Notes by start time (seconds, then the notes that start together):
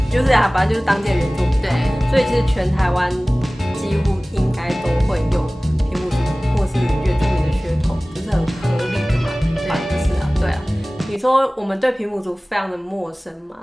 0.11 A1 D#3 A3 C#4, closed hi-hat
0.26 B1 D#3 A3 C#4, kick, closed hi-hat, muted conga
0.43 closed hi-hat
0.58 D#2 B2, closed hi-hat, muted conga
0.74 D#3 A3 C#4, closed hi-hat
0.89 A3 C#4, snare, high conga
1.05 B1 B2 F#3 C#4 D#4 A4, closed hi-hat
1.21 D#3 A3 C#4, closed hi-hat, muted conga, low conga
1.38 B1 F#3 C#4 D#4 A4, closed hi-hat
1.52 muted fingered electric bass stroke, kick, closed hi-hat
1.70 B2 F#3 C#4 D#4 A4, closed hi-hat
1.84 D#3 A3 C#4, kick, closed hi-hat, muted conga, low conga
2.01 B1 F#3 C#4 D#4 A4, kick, closed hi-hat
2.16 F#3 C#4 D#4 A4, snare, high conga
2.32 B1 D#3 A3 C#4, closed hi-hat
2.47 kick, open hi-hat, high conga
2.64 D2 B2, closed hi-hat
2.79 B1 D#3 A3 C#4, kick, closed hi-hat, muted conga
2.96 closed hi-hat
3.10 B2, muted fingered electric bass stroke, closed hi-hat, muted conga
3.27 B2 D#3 A3 C#4, kick, closed hi-hat
3.42 A3 C#4, muted fingered electric bass stroke, snare, high conga
3.59 F#2 B2 F#3 C#4 D#4 A4, closed hi-hat
3.74 D#3 A3 C#4, closed hi-hat
3.91 D#2 F#3 C#4 D#4 B4, closed hi-hat
4.05 F#2, kick, closed hi-hat, low conga
4.23 closed hi-hat
4.37 B2 D#3 A3 C#4, kick, closed hi-hat, muted conga
4.54 closed hi-hat
4.68 F#3 C#4 D#4 A4, snare, high conga
4.85 B1 D#3 F#3 A3 C#4 D#4 A4, closed hi-hat
5.00 G#1 B2, kick, open hi-hat, high conga
5.16 A1 D#3 A3 C#4, closed hi-hat
5.31 B1 D#3 A3 C#4, kick, closed hi-hat, muted conga
5.48 closed hi-hat
5.63 D#2 B2, closed hi-hat, muted conga
5.79 D#3 A3 C#4, kick, closed hi-hat
5.95 A3 C#4, snare, high conga
6.11 B1 B2 F#3 C#4 D#4 A4, closed hi-hat
6.26 D#3 A3 C#4, closed hi-hat, low conga
6.43 B1 F#3 C#4 D#4 A4, closed hi-hat
6.57 muted fingered electric bass stroke, kick, closed hi-hat
6.74 B2 F#3 C#4 D#4 A4, closed hi-hat
6.89 D#3 A3 C#4, kick, closed hi-hat, muted conga, low conga
7.05 B1 F#3 C#4 D#4 A4, kick, closed hi-hat
7.20 B1 F#3 C#4 D#4 A4, snare, high conga
7.37 D2 D#3 A3 C#4, closed hi-hat
7.52 kick, open hi-hat, high conga
7.69 D#2 B2, closed hi-hat
7.83 E2 F#3 G#3 D4 E4 G#4, kick, closed hi-hat, muted conga
8.01 closed hi-hat
8.15 E3, muted fingered electric bass stroke, closed hi-hat, muted conga
8.32 E3 F#3 G#3 D4, kick, closed hi-hat
8.47 muted fingered electric bass stroke, snare, high conga
8.63 B2 F#3 G#3 B3 D4 G#4, closed hi-hat
8.79 B4, closed hi-hat
8.95 G#2 E3 F#3 B3 D4 B4 D5, closed hi-hat
9.09 B2 E5, kick, closed hi-hat, low conga
9.26 F#3 G#3 D4 D5, closed hi-hat
9.41 E3, kick, snare, closed hi-hat, muted conga
9.57 F#3 G#3 D4 D5, closed hi-hat
9.72 F#3 G#3 B3 D4 G#4, snare, high conga
9.90 E2 E3 F#3 B3 D4 G#4, closed hi-hat
10.04 C#2 F#3 G#3 D4, kick, open hi-hat, high conga
10.21 D2, closed hi-hat, high conga
10.35 E2 F#3 G#3 D4 F#4, kick, closed hi-hat, muted conga
10.53 closed hi-hat
10.67 G#2 E3, closed hi-hat, muted conga
10.84 F#3 G#3 D4, closed hi-hat
10.99 snare, high conga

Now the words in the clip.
就是啊，反正就是当地的原住民、啊。对，所以其实全台湾几乎应该都会有平埔族或是原住民的血统，这是很合理的嘛。对就是啊，对啊。你说我们对平埔族非常的陌生嘛？